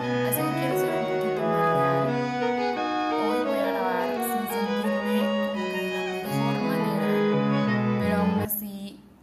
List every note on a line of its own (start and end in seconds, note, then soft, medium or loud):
0.00 0.37 B2 medium
0.00 0.35 B3 medium
0.00 0.71 D#5 medium
0.00 0.39 G#5 medium
0.35 0.72 C#3 medium
0.35 0.53 D#4 medium
0.35 1.41 F#5 medium
0.53 0.72 E4 medium
0.70 1.40 D#3 medium
0.70 0.89 F#4 medium
0.70 1.40 C#5 medium
0.88 1.04 E4 medium
1.05 1.38 F#4 medium
1.38 1.75 E3 medium
1.38 2.06 G#4 loud
1.38 2.07 B4 medium
1.38 2.09 E5 medium
1.73 2.07 C#3 medium
2.07 2.77 B3 medium
2.07 2.41 B4 medium
2.07 2.78 F#5 medium
2.41 2.48 A#4 medium
2.58 2.75 G#4 medium
2.76 3.47 D#4 medium
2.76 3.12 F#4 medium
2.76 3.13 G#5 medium
3.11 3.31 A#4 medium
3.11 3.45 F#5 medium
3.29 3.45 B4 medium
3.46 3.80 C#4 medium
3.46 3.65 C#5 medium
3.46 4.17 E5 medium
3.64 4.01 A#4 medium
3.80 4.17 B3 medium
4.00 4.18 G#4 medium
4.16 4.50 A#3 medium
4.16 4.50 F#4 medium
4.16 4.51 F#5 medium
4.50 5.54 G#3 medium
4.50 4.67 A#4 medium
4.50 4.86 G#5 medium
4.68 4.85 B4 medium
4.84 5.03 C#5 medium
4.84 5.55 A#5 medium
5.04 5.22 B4 medium
5.21 5.56 C#5 medium
5.56 6.25 F#3 medium
5.56 6.26 D#5 medium
5.56 5.73 B5 medium
5.74 5.81 A#5 medium
5.91 6.10 G#5 medium
6.08 6.26 F#5 medium
6.27 6.59 C#3 medium
6.27 8.38 G#3 medium
6.27 6.93 G#4 medium
6.27 6.59 C#5 medium
6.62 6.99 E3 medium
6.62 6.81 B4 medium
6.80 6.97 A4 medium
6.97 7.34 D#3 medium
6.97 7.34 G#4 medium
6.97 7.69 B4 medium
7.33 7.66 C#3 medium
7.33 7.49 B4 medium
7.50 7.67 C#5 medium
7.67 8.04 B2 medium
7.67 8.02 A4 medium
7.67 7.75 D#5 medium
7.85 8.22 B4 medium
8.02 8.36 F#2 medium
8.02 8.37 G#4 medium
8.20 8.40 A4 medium
8.37 8.45 G#2 medium
8.37 8.45 D#3 medium
8.37 8.45 F#4 medium
8.37 8.45 G#4 medium